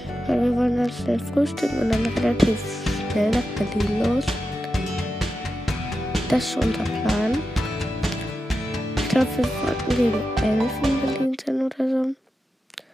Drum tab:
CC |----------------|----------------|----------------|----------------|
SD |----------------|----o-------o---|----o-------o---|----o-------o---|
FT |----------------|o-o-----o-o---o-|o-o-----o-o---o-|o-o-----o-o---o-|
BD |----------------|o---o---o---o---|o---o---o---o---|o---o---o---o---|

CC |----------------|x---------------|
SD |----o-------o---|----o-------o---|
FT |o-o-----o-o---o-|o-oo----o-------|
BD |o---o---o---o---|o---o---o---o---|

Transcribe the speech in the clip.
weil wir wollen dann schnell frühstücken und dann relativ schnell nach Berlin los. Das ist unser Plan. Ich glaube, wir wollten gegen 11 in Berlin sein oder so.